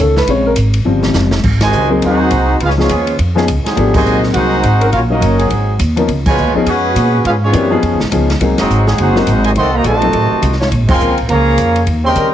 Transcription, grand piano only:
0.00 0.14 D#3 medium
0.00 0.15 A3 soft
0.00 0.15 C#4 medium
0.00 0.17 A4 medium
0.18 0.28 B4 medium
0.28 0.49 C#3 medium
0.28 0.50 G#3 medium
0.28 0.50 C4 medium
0.28 0.46 C#5 medium
0.47 0.53 A#4 medium
0.85 1.30 C#3 soft
0.85 1.30 F3 soft
0.85 1.30 G3 soft
0.85 1.30 C4 medium
1.90 2.29 F#3 medium
1.90 2.29 A#3 medium
1.90 2.29 C4 medium
1.90 2.29 D#4 medium
1.90 2.29 G#4 medium
2.77 2.88 F3 medium
2.77 2.88 B3 medium
2.77 2.88 C#4 medium
2.77 2.89 D#4 medium
2.77 2.89 G#4 medium
3.35 3.46 F3 medium
3.35 3.46 B3 medium
3.35 3.47 C#4 medium
3.35 3.47 D#4 medium
3.35 3.47 G#4 medium
3.76 3.92 F3 medium
3.76 3.92 A3 medium
3.76 3.92 B3 medium
3.76 3.93 D4 medium
3.76 3.93 G4 medium
3.95 4.57 F#3 medium
3.95 4.57 A#3 medium
3.95 4.57 C4 medium
3.95 4.58 D#4 medium
3.95 4.58 G#4 medium
5.10 5.48 F#3 medium
5.10 5.48 A#3 medium
5.10 5.48 C#4 medium
5.10 5.48 D#4 medium
5.10 5.49 F5 medium
5.96 6.07 F3 medium
5.96 6.07 B3 medium
5.96 6.08 C#4 medium
5.96 6.08 D#4 medium
5.96 6.08 A#4 medium
6.55 6.65 F3 medium
6.55 6.65 B3 medium
6.55 6.65 C#4 medium
6.55 6.66 D#4 medium
6.55 6.66 G#4 medium
7.52 7.69 E3 medium
7.52 7.69 A#3 medium
7.52 7.69 C4 medium
7.52 7.70 D4 medium
7.52 7.70 G4 medium
7.70 7.96 F3 medium
7.70 7.96 B3 medium
7.70 7.96 C#4 medium
7.70 7.97 D#4 medium
7.70 7.97 G#4 loud
8.12 8.27 F3 medium
8.12 8.27 B3 medium
8.12 8.28 C#4 medium
8.12 8.28 D#4 medium
8.12 8.28 G#4 medium
8.41 8.56 F#3 medium
8.41 8.56 A#3 medium
8.41 8.57 C4 medium
8.41 8.57 D#4 medium
8.41 8.57 G#4 medium
9.15 9.25 F#3 medium
9.15 9.26 A#3 medium
9.15 9.26 C4 medium
9.15 9.26 D#4 medium
9.15 9.26 F#4 loud
10.02 10.12 F#3 medium
10.02 10.12 C4 medium
10.02 10.13 D#4 medium
10.02 10.13 F4 medium
10.02 10.13 A4 medium

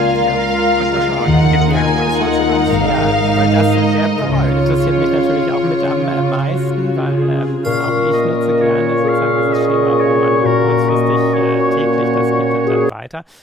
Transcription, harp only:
0.00 1.29 C#3 soft
0.00 0.20 G#3 soft
0.00 2.74 A#3 soft
0.00 0.35 F4 soft
0.00 1.30 D5 soft
0.37 1.30 F4 soft
0.80 1.30 G#3 soft
1.27 2.74 D#3 soft
1.74 2.21 D#4 soft
2.22 3.73 D#4 soft
2.22 4.33 D#5 soft
2.71 4.33 G#2 soft
3.21 4.85 G#3 soft
3.74 4.33 D#4 soft
3.74 4.33 C5 soft
4.30 7.70 C#3 soft
4.87 7.70 G#3 soft
5.41 6.50 F4 soft
5.95 8.59 C#5 soft
6.51 9.98 F4 soft
7.11 11.01 C#4 soft
7.66 10.43 A#2 soft
8.14 10.88 A#3 soft
8.60 9.51 C#5 soft
9.06 11.77 A#4 soft
9.52 11.32 C#5 soft
9.99 10.48 F4 soft
10.44 12.90 A#2 soft
10.89 12.90 A#3 soft
11.34 12.22 C#5 soft
11.78 12.90 A#4 soft
12.23 12.90 C#5 soft
12.69 12.90 F#4 soft

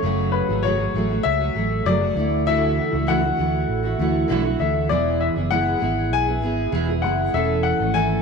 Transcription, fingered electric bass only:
0.03 0.40 F#1 medium
0.49 0.86 G#1 medium
0.94 1.19 A1 medium
1.25 1.50 C#2 medium
1.55 1.80 A1 medium
1.85 2.10 F#1 medium
2.16 2.78 D2 medium
2.93 3.30 C#2 medium
3.39 3.63 D2 medium
3.69 3.94 A1 medium
3.99 4.24 D2 medium
4.30 4.54 B1 medium
4.60 4.92 D2 medium
4.90 5.28 E1 medium
5.36 5.74 F#1 medium
5.82 6.12 G#1 medium
6.12 6.42 B1 medium
6.42 6.67 G#1 medium
6.72 7.04 E1 medium
7.04 7.28 F#1 medium
7.34 7.71 E1 medium
7.80 8.17 G#1 medium

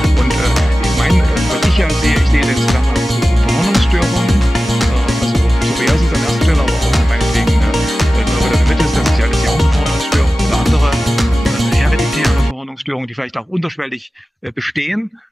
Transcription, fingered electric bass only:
0.04 0.21 D#2 loud
0.31 0.39 A#1 medium
0.44 0.57 A#1 medium
0.57 0.66 D#2 medium
0.84 0.92 A#1 medium
0.97 1.06 A#1 loud
1.10 1.27 D#2 loud
1.37 1.45 A#1 medium
1.50 muted fingered electric bass stroke soft
1.63 1.72 D#2 loud
1.90 1.98 A#1 medium
2.03 2.12 A#1 medium
2.16 2.33 A#1 loud
2.43 2.52 A#2 medium
2.56 2.71 A#2 medium
2.69 2.78 A#1 medium
2.96 3.05 A#2 loud
3.09 3.18 A#2 loud
3.23 3.40 A#1 loud
3.49 3.58 A#2 medium
3.62 muted fingered electric bass stroke soft
3.75 3.84 A#1 medium
4.02 4.11 A#2 medium
4.15 4.24 A#2 loud
4.29 4.46 A#1 loud
4.55 4.64 A#2 medium
4.68 4.83 A#2 medium
4.82 4.90 A#1 loud
5.08 5.17 A#2 medium
5.21 5.30 A#2 loud
5.35 5.52 A#1 loud
5.61 5.70 A#2 medium
5.75 muted fingered electric bass stroke soft
5.88 5.97 A#1 medium
6.15 6.23 A#2 medium
6.28 6.36 A#2 loud
6.41 6.58 D#2 loud
6.67 6.76 A#1 medium
6.81 6.94 A#1 medium
6.94 7.03 D#2 loud
7.21 7.29 A#1 loud
7.34 7.43 A#1 medium
7.47 7.64 D#2 loud
7.74 7.82 A#1 medium
8.00 8.09 D#2 medium
8.27 8.35 A#1 medium
8.40 8.49 A#1 loud
8.53 8.71 D#2 loud
8.80 8.89 A#1 loud
8.93 9.06 A#1 medium
9.06 9.15 D#2 medium
9.33 9.42 A#1 medium
9.46 9.55 A#1 loud
9.59 9.77 D#2 loud
9.86 9.95 A#1 medium
10.12 10.30 D#2 medium
10.39 10.48 A#1 medium
10.52 10.61 A#1 loud
10.66 10.83 A#1 loud
10.92 11.01 A#2 medium
11.06 11.20 A#2 medium
11.19 11.28 A#1 medium
11.45 11.54 A#2 medium
11.59 11.67 A#2 loud
11.72 11.89 A#1 loud
11.98 12.07 A#2 medium
12.12 muted fingered electric bass stroke soft
12.25 12.34 A#1 medium

